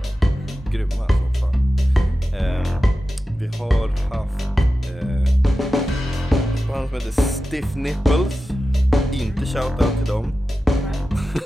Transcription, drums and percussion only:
0, 0, Header, 1, 2, 480
1, 0, Start_track
1, 0, Tempo, 435414
1, 724, Time_signature, 4, 2, 24, 8
1, 12541, End_track
2, 0, Start_track
2, 0, Title_t, "Drums"
2, 44, Note_on_c, 9, 42, 88
2, 154, Note_off_c, 9, 42, 0
2, 245, Note_on_c, 9, 37, 101
2, 248, Note_on_c, 9, 36, 111
2, 355, Note_off_c, 9, 37, 0
2, 358, Note_off_c, 9, 36, 0
2, 531, Note_on_c, 9, 42, 79
2, 641, Note_off_c, 9, 42, 0
2, 1001, Note_on_c, 9, 42, 96
2, 1112, Note_off_c, 9, 42, 0
2, 1205, Note_on_c, 9, 36, 113
2, 1207, Note_on_c, 9, 37, 111
2, 1315, Note_off_c, 9, 36, 0
2, 1317, Note_off_c, 9, 37, 0
2, 1482, Note_on_c, 9, 42, 87
2, 1592, Note_off_c, 9, 42, 0
2, 1961, Note_on_c, 9, 42, 90
2, 2071, Note_off_c, 9, 42, 0
2, 2162, Note_on_c, 9, 37, 108
2, 2165, Note_on_c, 9, 36, 102
2, 2272, Note_off_c, 9, 37, 0
2, 2275, Note_off_c, 9, 36, 0
2, 2446, Note_on_c, 9, 42, 77
2, 2557, Note_off_c, 9, 42, 0
2, 2921, Note_on_c, 9, 42, 94
2, 3031, Note_off_c, 9, 42, 0
2, 3125, Note_on_c, 9, 36, 114
2, 3128, Note_on_c, 9, 37, 110
2, 3235, Note_off_c, 9, 36, 0
2, 3238, Note_off_c, 9, 37, 0
2, 3407, Note_on_c, 9, 42, 87
2, 3517, Note_off_c, 9, 42, 0
2, 3888, Note_on_c, 9, 42, 92
2, 3998, Note_off_c, 9, 42, 0
2, 4087, Note_on_c, 9, 36, 107
2, 4088, Note_on_c, 9, 37, 108
2, 4197, Note_off_c, 9, 36, 0
2, 4199, Note_off_c, 9, 37, 0
2, 4372, Note_on_c, 9, 42, 76
2, 4482, Note_off_c, 9, 42, 0
2, 4844, Note_on_c, 9, 42, 93
2, 4954, Note_off_c, 9, 42, 0
2, 5043, Note_on_c, 9, 37, 109
2, 5044, Note_on_c, 9, 36, 113
2, 5153, Note_off_c, 9, 37, 0
2, 5154, Note_off_c, 9, 36, 0
2, 5322, Note_on_c, 9, 42, 82
2, 5432, Note_off_c, 9, 42, 0
2, 5801, Note_on_c, 9, 42, 90
2, 5911, Note_off_c, 9, 42, 0
2, 6004, Note_on_c, 9, 36, 108
2, 6005, Note_on_c, 9, 38, 61
2, 6114, Note_off_c, 9, 36, 0
2, 6116, Note_off_c, 9, 38, 0
2, 6166, Note_on_c, 9, 38, 66
2, 6276, Note_off_c, 9, 38, 0
2, 6320, Note_on_c, 9, 38, 111
2, 6431, Note_off_c, 9, 38, 0
2, 6482, Note_on_c, 9, 49, 86
2, 6592, Note_off_c, 9, 49, 0
2, 6757, Note_on_c, 9, 42, 93
2, 6868, Note_off_c, 9, 42, 0
2, 6962, Note_on_c, 9, 36, 123
2, 6965, Note_on_c, 9, 38, 112
2, 7072, Note_off_c, 9, 36, 0
2, 7075, Note_off_c, 9, 38, 0
2, 7239, Note_on_c, 9, 42, 90
2, 7349, Note_off_c, 9, 42, 0
2, 7718, Note_on_c, 9, 42, 93
2, 7828, Note_off_c, 9, 42, 0
2, 7917, Note_on_c, 9, 38, 112
2, 7921, Note_on_c, 9, 36, 109
2, 8027, Note_off_c, 9, 38, 0
2, 8031, Note_off_c, 9, 36, 0
2, 8206, Note_on_c, 9, 42, 80
2, 8316, Note_off_c, 9, 42, 0
2, 8682, Note_on_c, 9, 42, 92
2, 8793, Note_off_c, 9, 42, 0
2, 8882, Note_on_c, 9, 36, 121
2, 8883, Note_on_c, 9, 38, 110
2, 8992, Note_off_c, 9, 36, 0
2, 8994, Note_off_c, 9, 38, 0
2, 9160, Note_on_c, 9, 42, 92
2, 9270, Note_off_c, 9, 42, 0
2, 9639, Note_on_c, 9, 42, 94
2, 9749, Note_off_c, 9, 42, 0
2, 9841, Note_on_c, 9, 38, 109
2, 9845, Note_on_c, 9, 36, 106
2, 9952, Note_off_c, 9, 38, 0
2, 9955, Note_off_c, 9, 36, 0
2, 10130, Note_on_c, 9, 42, 77
2, 10241, Note_off_c, 9, 42, 0
2, 10602, Note_on_c, 9, 42, 98
2, 10712, Note_off_c, 9, 42, 0
2, 10808, Note_on_c, 9, 36, 118
2, 10812, Note_on_c, 9, 38, 117
2, 10918, Note_off_c, 9, 36, 0
2, 10922, Note_off_c, 9, 38, 0
2, 11087, Note_on_c, 9, 42, 90
2, 11198, Note_off_c, 9, 42, 0
2, 11566, Note_on_c, 9, 42, 92
2, 11677, Note_off_c, 9, 42, 0
2, 11765, Note_on_c, 9, 38, 118
2, 11768, Note_on_c, 9, 36, 113
2, 11876, Note_off_c, 9, 38, 0
2, 11878, Note_off_c, 9, 36, 0
2, 12054, Note_on_c, 9, 42, 82
2, 12164, Note_off_c, 9, 42, 0
2, 12541, End_track
0, 0, End_of_file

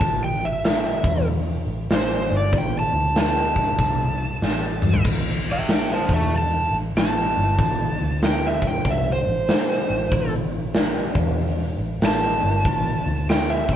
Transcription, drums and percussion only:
0, 0, Header, 1, 2, 480
1, 0, Start_track
1, 0, Key_signature, 0, "minor"
1, 0, Tempo, 632244
1, 13, Time_signature, 4, 2, 24, 8
1, 10443, End_track
2, 0, Start_track
2, 0, Title_t, "Drums"
2, 5, Note_on_c, 9, 46, 58
2, 6, Note_on_c, 9, 36, 111
2, 81, Note_off_c, 9, 46, 0
2, 82, Note_off_c, 9, 36, 0
2, 488, Note_on_c, 9, 46, 59
2, 495, Note_on_c, 9, 38, 104
2, 564, Note_off_c, 9, 46, 0
2, 571, Note_off_c, 9, 38, 0
2, 790, Note_on_c, 9, 36, 100
2, 866, Note_off_c, 9, 36, 0
2, 964, Note_on_c, 9, 46, 55
2, 1040, Note_off_c, 9, 46, 0
2, 1440, Note_on_c, 9, 46, 61
2, 1447, Note_on_c, 9, 38, 110
2, 1516, Note_off_c, 9, 46, 0
2, 1523, Note_off_c, 9, 38, 0
2, 1919, Note_on_c, 9, 36, 103
2, 1923, Note_on_c, 9, 46, 58
2, 1995, Note_off_c, 9, 36, 0
2, 1999, Note_off_c, 9, 46, 0
2, 2394, Note_on_c, 9, 46, 53
2, 2401, Note_on_c, 9, 38, 109
2, 2470, Note_off_c, 9, 46, 0
2, 2477, Note_off_c, 9, 38, 0
2, 2703, Note_on_c, 9, 36, 81
2, 2779, Note_off_c, 9, 36, 0
2, 2871, Note_on_c, 9, 46, 50
2, 2875, Note_on_c, 9, 36, 95
2, 2946, Note_off_c, 9, 46, 0
2, 2951, Note_off_c, 9, 36, 0
2, 3358, Note_on_c, 9, 38, 63
2, 3434, Note_off_c, 9, 38, 0
2, 3660, Note_on_c, 9, 45, 83
2, 3736, Note_off_c, 9, 45, 0
2, 3747, Note_on_c, 9, 43, 94
2, 3823, Note_off_c, 9, 43, 0
2, 3829, Note_on_c, 9, 49, 89
2, 3835, Note_on_c, 9, 36, 104
2, 3905, Note_off_c, 9, 49, 0
2, 3911, Note_off_c, 9, 36, 0
2, 4313, Note_on_c, 9, 46, 62
2, 4319, Note_on_c, 9, 38, 110
2, 4389, Note_off_c, 9, 46, 0
2, 4395, Note_off_c, 9, 38, 0
2, 4624, Note_on_c, 9, 36, 99
2, 4700, Note_off_c, 9, 36, 0
2, 4802, Note_on_c, 9, 46, 57
2, 4878, Note_off_c, 9, 46, 0
2, 5284, Note_on_c, 9, 46, 60
2, 5291, Note_on_c, 9, 38, 110
2, 5360, Note_off_c, 9, 46, 0
2, 5367, Note_off_c, 9, 38, 0
2, 5760, Note_on_c, 9, 36, 108
2, 5761, Note_on_c, 9, 46, 58
2, 5836, Note_off_c, 9, 36, 0
2, 5837, Note_off_c, 9, 46, 0
2, 6239, Note_on_c, 9, 46, 57
2, 6246, Note_on_c, 9, 38, 115
2, 6315, Note_off_c, 9, 46, 0
2, 6322, Note_off_c, 9, 38, 0
2, 6545, Note_on_c, 9, 36, 81
2, 6621, Note_off_c, 9, 36, 0
2, 6719, Note_on_c, 9, 36, 101
2, 6721, Note_on_c, 9, 46, 54
2, 6795, Note_off_c, 9, 36, 0
2, 6796, Note_off_c, 9, 46, 0
2, 7197, Note_on_c, 9, 46, 57
2, 7204, Note_on_c, 9, 38, 112
2, 7273, Note_off_c, 9, 46, 0
2, 7280, Note_off_c, 9, 38, 0
2, 7681, Note_on_c, 9, 36, 108
2, 7682, Note_on_c, 9, 46, 57
2, 7757, Note_off_c, 9, 36, 0
2, 7758, Note_off_c, 9, 46, 0
2, 8152, Note_on_c, 9, 46, 60
2, 8158, Note_on_c, 9, 38, 110
2, 8228, Note_off_c, 9, 46, 0
2, 8234, Note_off_c, 9, 38, 0
2, 8467, Note_on_c, 9, 36, 102
2, 8543, Note_off_c, 9, 36, 0
2, 8639, Note_on_c, 9, 46, 54
2, 8715, Note_off_c, 9, 46, 0
2, 9120, Note_on_c, 9, 46, 61
2, 9127, Note_on_c, 9, 38, 114
2, 9196, Note_off_c, 9, 46, 0
2, 9203, Note_off_c, 9, 38, 0
2, 9604, Note_on_c, 9, 36, 109
2, 9605, Note_on_c, 9, 46, 60
2, 9680, Note_off_c, 9, 36, 0
2, 9681, Note_off_c, 9, 46, 0
2, 10089, Note_on_c, 9, 46, 59
2, 10096, Note_on_c, 9, 38, 109
2, 10165, Note_off_c, 9, 46, 0
2, 10171, Note_off_c, 9, 38, 0
2, 10392, Note_on_c, 9, 36, 83
2, 10443, Note_off_c, 9, 36, 0
2, 10443, End_track
0, 0, End_of_file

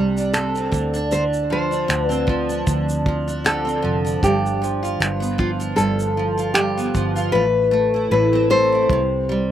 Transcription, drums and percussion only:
0, 0, Header, 1, 2, 480
1, 0, Start_track
1, 0, Tempo, 778210
1, 685, Time_signature, 4, 2, 24, 8
1, 5866, End_track
2, 0, Start_track
2, 0, Title_t, "Drums"
2, 107, Note_on_c, 9, 82, 50
2, 169, Note_off_c, 9, 82, 0
2, 211, Note_on_c, 9, 26, 98
2, 211, Note_on_c, 9, 82, 62
2, 273, Note_off_c, 9, 26, 0
2, 273, Note_off_c, 9, 82, 0
2, 343, Note_on_c, 9, 82, 42
2, 404, Note_off_c, 9, 82, 0
2, 447, Note_on_c, 9, 36, 75
2, 451, Note_on_c, 9, 82, 39
2, 508, Note_off_c, 9, 36, 0
2, 513, Note_off_c, 9, 82, 0
2, 581, Note_on_c, 9, 82, 49
2, 643, Note_off_c, 9, 82, 0
2, 688, Note_on_c, 9, 82, 59
2, 750, Note_off_c, 9, 82, 0
2, 823, Note_on_c, 9, 82, 41
2, 885, Note_off_c, 9, 82, 0
2, 1062, Note_on_c, 9, 82, 44
2, 1124, Note_off_c, 9, 82, 0
2, 1171, Note_on_c, 9, 82, 57
2, 1172, Note_on_c, 9, 26, 87
2, 1232, Note_off_c, 9, 82, 0
2, 1234, Note_off_c, 9, 26, 0
2, 1300, Note_on_c, 9, 82, 49
2, 1362, Note_off_c, 9, 82, 0
2, 1405, Note_on_c, 9, 36, 85
2, 1466, Note_off_c, 9, 36, 0
2, 1540, Note_on_c, 9, 82, 50
2, 1601, Note_off_c, 9, 82, 0
2, 1647, Note_on_c, 9, 36, 87
2, 1647, Note_on_c, 9, 82, 73
2, 1709, Note_off_c, 9, 36, 0
2, 1709, Note_off_c, 9, 82, 0
2, 1784, Note_on_c, 9, 82, 55
2, 1845, Note_off_c, 9, 82, 0
2, 1888, Note_on_c, 9, 36, 80
2, 1949, Note_off_c, 9, 36, 0
2, 2026, Note_on_c, 9, 82, 45
2, 2087, Note_off_c, 9, 82, 0
2, 2134, Note_on_c, 9, 26, 92
2, 2134, Note_on_c, 9, 82, 59
2, 2195, Note_off_c, 9, 82, 0
2, 2196, Note_off_c, 9, 26, 0
2, 2273, Note_on_c, 9, 82, 45
2, 2335, Note_off_c, 9, 82, 0
2, 2506, Note_on_c, 9, 82, 50
2, 2567, Note_off_c, 9, 82, 0
2, 2608, Note_on_c, 9, 36, 98
2, 2613, Note_on_c, 9, 82, 59
2, 2670, Note_off_c, 9, 36, 0
2, 2675, Note_off_c, 9, 82, 0
2, 2752, Note_on_c, 9, 82, 41
2, 2813, Note_off_c, 9, 82, 0
2, 2860, Note_on_c, 9, 82, 48
2, 2921, Note_off_c, 9, 82, 0
2, 2989, Note_on_c, 9, 82, 44
2, 3050, Note_off_c, 9, 82, 0
2, 3096, Note_on_c, 9, 82, 61
2, 3097, Note_on_c, 9, 26, 93
2, 3157, Note_off_c, 9, 82, 0
2, 3159, Note_off_c, 9, 26, 0
2, 3224, Note_on_c, 9, 82, 50
2, 3286, Note_off_c, 9, 82, 0
2, 3325, Note_on_c, 9, 36, 90
2, 3386, Note_off_c, 9, 36, 0
2, 3457, Note_on_c, 9, 82, 51
2, 3518, Note_off_c, 9, 82, 0
2, 3563, Note_on_c, 9, 82, 75
2, 3625, Note_off_c, 9, 82, 0
2, 3699, Note_on_c, 9, 82, 55
2, 3761, Note_off_c, 9, 82, 0
2, 3937, Note_on_c, 9, 82, 46
2, 3999, Note_off_c, 9, 82, 0
2, 4041, Note_on_c, 9, 82, 64
2, 4042, Note_on_c, 9, 26, 96
2, 4103, Note_off_c, 9, 26, 0
2, 4103, Note_off_c, 9, 82, 0
2, 4184, Note_on_c, 9, 82, 44
2, 4245, Note_off_c, 9, 82, 0
2, 4284, Note_on_c, 9, 36, 78
2, 4286, Note_on_c, 9, 82, 40
2, 4346, Note_off_c, 9, 36, 0
2, 4347, Note_off_c, 9, 82, 0
2, 4418, Note_on_c, 9, 82, 48
2, 4480, Note_off_c, 9, 82, 0
2, 5487, Note_on_c, 9, 36, 86
2, 5548, Note_off_c, 9, 36, 0
2, 5866, End_track
0, 0, End_of_file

